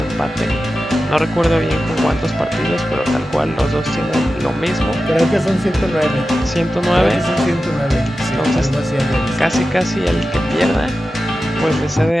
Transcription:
Already playing: tonewheel organ G3 C4 E4 A4
0.09 fingered electric bass A1, electric slide guitar B4, ride, tambourine
0.36 fingered electric bass A1, electric slide guitar C5, muted clean electric guitar stroke, ride
0.50 clean electric guitar E3 G3 C4 G4, kick
0.63 fingered electric bass A1, electric slide guitar D5, ride
0.76 clean electric guitar E3 G3 C4 G4
0.90 fingered electric bass G1, snare, ride, tambourine
1.04 muted clean electric guitar stroke
1.17 fingered electric bass A1, ride, tambourine
1.44 fingered electric bass A1, electric slide guitar D5, kick, ride, tambourine
1.57 muted clean electric guitar stroke
1.70 fingered electric bass A1, clean electric guitar E3 G3 C4 G4, electric slide guitar C5, kick, ride, tambourine
1.85 snare
1.97 fingered electric bass A1, clean electric guitar E3 G3 C4 G4, electric slide guitar D5, snare, ride, tambourine
2.11 muted clean electric guitar stroke, kick
2.24 fingered electric bass A1, ride, tambourine
2.33 electric slide guitar E5
2.51 fingered electric bass A1, electric slide guitar C5, muted clean electric guitar stroke, ride, tambourine
2.65 clean electric guitar E3 G3 C4 G4
2.78 fingered electric bass A1, ride
2.92 clean electric guitar E3 G3 C4 G4
3.04 fingered electric bass G1, electric slide guitar B4, snare, ride, tambourine
3.19 muted clean electric guitar stroke
3.32 fingered electric bass A1, ride, tambourine
3.59 fingered electric bass A1, tonewheel organ G3 A3 D4, electric slide guitar D5, kick, ride, tambourine
3.72 muted clean electric guitar stroke
3.86 fingered electric bass A1, clean electric guitar D3 G3 D4 G4, electric slide guitar C5, ride, tambourine
4.13 fingered electric bass A1, clean electric guitar D3 G3 D4 G4, snare, ride, tambourine
4.26 kick
4.39 fingered electric bass A1, electric slide guitar B4, ride, tambourine
4.66 fingered electric bass A1, electric slide guitar C5, muted clean electric guitar stroke, ride
4.80 clean electric guitar D3 G3 D4 G4, kick
4.93 fingered electric bass A1, electric slide guitar E5, ride
5.07 clean electric guitar D3 G3 D4 G4
5.19 fingered electric bass G1, snare, ride, tambourine
5.35 muted clean electric guitar stroke
5.47 fingered electric bass A1, ride, tambourine
5.74 fingered electric bass A1, electric slide guitar B4, kick, ride, tambourine
5.89 muted clean electric guitar stroke
6.01 fingered electric bass A1, clean electric guitar D3 G3 D4 G4, electric slide guitar C5, ride
6.29 fingered electric bass A1, clean electric guitar D3 G3 D4 G4, snare, ride, tambourine
6.42 muted clean electric guitar stroke, kick
6.55 fingered electric bass A1, ride, tambourine
6.83 fingered electric bass A1, electric slide guitar D5, muted clean electric guitar stroke, ride
6.96 clean electric guitar D3 G3 D4 G4, kick
7.10 fingered electric bass A1, electric slide guitar E5, ride
7.24 clean electric guitar D3 G3 D4 G4, snare
7.36 fingered electric bass G1, electric slide guitar C5, snare, ride, tambourine
7.53 muted clean electric guitar stroke
7.63 fingered electric bass A1, ride, tambourine
7.90 fingered electric bass A1, electric slide guitar E5, kick, ride, tambourine
8.06 muted clean electric guitar stroke
8.18 fingered electric bass A1, clean electric guitar D3 G3 D4 G4, electric slide guitar D5, ride, tambourine
8.44 fingered electric bass A1, clean electric guitar D3 G3 D4 G4, snare, ride, tambourine
8.58 muted clean electric guitar stroke, kick
8.71 fingered electric bass A1, electric slide guitar C5, ride, tambourine
8.99 fingered electric bass A1, electric slide guitar C5, muted clean electric guitar stroke, ride
9.13 clean electric guitar D3 G3 D4 G4, kick
9.27 fingered electric bass A1, electric slide guitar B4, ride
9.40 clean electric guitar D3 G3 D4 G4
9.53 fingered electric bass G1, snare, ride, tambourine
9.68 muted clean electric guitar stroke
9.81 fingered electric bass A1, electric slide guitar A4, ride, tambourine
10.07 fingered electric bass A1, electric slide guitar D5, kick, ride, tambourine
10.21 muted clean electric guitar stroke
10.34 fingered electric bass A1, clean electric guitar D3 G3 D4 G4, electric slide guitar C5, kick, ride, tambourine
10.49 snare
10.61 fingered electric bass A1, clean electric guitar D3 G3 D4 G4, electric slide guitar B4, snare, ride, tambourine
10.75 kick
10.87 fingered electric bass A1, ride, tambourine
11.14 fingered electric bass A1, muted clean electric guitar stroke, ride
11.19 electric slide guitar A4
11.29 clean electric guitar D3 G3 D4 G4
11.42 fingered electric bass A1, ride, tambourine
11.56 clean electric guitar D3 G3 D4 G4, snare
11.70 fingered electric bass G1, snare, tambourine
11.83 muted clean electric guitar stroke
11.96 fingered electric bass A1, mid tom, tambourine

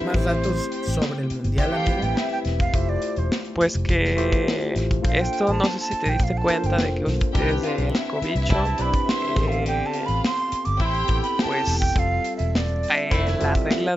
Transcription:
Already playing: tine electric piano C4 D4 E4 G4 B4, string section E4 E5, flute C5
0.00 muted fingered electric bass stroke, closed hi-hat
0.13 fingered electric bass A1, tine electric piano A3 C4 E4 G4 C5, kick, crash
0.29 closed hi-hat
0.44 closed hi-hat
0.72 string section G4 G5, closed hi-hat
0.86 fingered electric bass A1, closed hi-hat
1.02 snare
1.30 muted fingered electric bass stroke, closed hi-hat
1.44 fingered electric bass G1, closed hi-hat
1.58 clean electric guitar E4 C5, string section G4 G5, flute E5, kick, closed hi-hat
1.72 clean electric guitar C4 A4, flute F5
1.86 tine electric piano A3 C4 E4 G4 B4, clean electric guitar B3 G4, muted fingered electric bass stroke, kick, closed hi-hat
2.00 fingered electric bass A1, clean electric guitar G3 E4, flute G5, closed hi-hat
2.16 string section E4 E5, snare
2.30 flute G5, closed hi-hat
2.45 fingered electric bass E1, snare, closed hi-hat
2.60 flute F5, kick, closed hi-hat
2.73 fingered electric bass F1, tine electric piano A3 E4 F4 G4 C5, flute E5, kick, closed hi-hat
2.89 flute D5
3.02 closed hi-hat
3.16 fingered electric bass E1, flute C5, closed hi-hat
3.32 snare
3.45 closed hi-hat
3.61 muted fingered electric bass stroke, closed hi-hat
3.75 fingered electric bass F1, closed hi-hat
3.89 fingered electric bass F1, kick, closed hi-hat
4.05 snare
4.17 fingered electric bass E1, tine electric piano A3 E4 F4 G4 C5, closed hi-hat
4.32 kick, closed hi-hat
4.48 snare
4.60 closed hi-hat
4.76 fingered electric bass A1, snare, closed hi-hat
4.91 kick, closed hi-hat
5.02 fingered electric bass A#1, tine electric piano A#3 D4 F4 A4 C5, kick, closed hi-hat
5.07 flute F5
5.19 flute G5, closed hi-hat
5.33 closed hi-hat
5.47 fingered electric bass A1, flute A5, closed hi-hat
5.64 snare
5.80 flute A5
5.91 muted fingered electric bass stroke, closed hi-hat
6.05 fingered electric bass A#1, flute G5, closed hi-hat
6.20 fingered electric bass A#1, flute F5, kick, closed hi-hat
6.37 flute A5
6.46 tine electric piano A#3 D4 F4 A4 A#4, closed hi-hat
6.55 tine electric piano C5
6.64 fingered electric bass G1, flute G5, closed hi-hat
6.78 fingered electric bass F1, snare
7.06 fingered electric bass B1, snare, open hi-hat
7.21 kick, closed hi-hat
7.33 fingered electric bass C2, tine electric piano C4 D4 E4 G4 A#4, string section G4 G5, kick, closed hi-hat
7.42 tine electric piano B4
7.50 closed hi-hat
7.63 string section F4 F5, closed hi-hat
7.78 fingered electric bass B1, closed hi-hat
7.92 string section E4 E5, snare
8.22 muted fingered electric bass stroke, closed hi-hat
8.35 fingered electric bass C2, closed hi-hat
8.50 fingered electric bass C2, horn section E3 C4 E4, flute A5, kick, closed hi-hat
8.65 closed hi-hat
8.78 fingered electric bass B1, tine electric piano C4 D4 E4 G4 B4, string section D4 D5, flute B5, closed hi-hat
8.94 kick, closed hi-hat
9.07 string section E4 E5, flute C6, snare
9.35 fingered electric bass A1, tine electric piano B3 C4 G4 G#4, kick, snare, closed hi-hat
9.43 tine electric piano A4
9.48 flute F5, closed hi-hat
9.66 flute G5, closed hi-hat
9.86 flute A5
9.93 string section F4 F5, closed hi-hat
10.06 fingered electric bass A1, flute B5, closed hi-hat
10.24 flute C6, snare
10.37 closed hi-hat
10.52 muted fingered electric bass stroke, closed hi-hat
10.65 fingered electric bass G1, flute D6, closed hi-hat
10.80 fingered electric bass A1, horn section A3 C4 E4, string section G4 G5, flute C6, kick, closed hi-hat
10.94 closed hi-hat
11.07 fingered electric bass A1, tine electric piano B3 C4 E4 G4 A4, kick, closed hi-hat
11.23 flute B5, closed hi-hat
11.38 string section G4 G5, flute A5, snare
11.52 closed hi-hat
11.67 fingered electric bass E1, snare, closed hi-hat
11.80 flute G5, kick, closed hi-hat
11.95 fingered electric bass F1, tine electric piano G3 C4 F4 A4, flute F5, kick, closed hi-hat
12.24 closed hi-hat
12.37 fingered electric bass E1, flute E5, closed hi-hat
12.55 flute D5, snare
12.68 closed hi-hat
12.83 open hi-hat
12.95 flute E5, closed hi-hat
13.11 fingered electric bass F1, horn section A3 C4 E4, kick, closed hi-hat
13.27 snare, closed hi-hat
13.39 fingered electric bass F1, tine electric piano G3 C4 E4 F4 A4, closed hi-hat
13.55 kick, closed hi-hat
13.71 snare

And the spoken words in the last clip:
más datos sobre el mundial, amigo? Pues que esto no sé si te diste cuenta de que desde el cobicho, eh, pues eh, la regla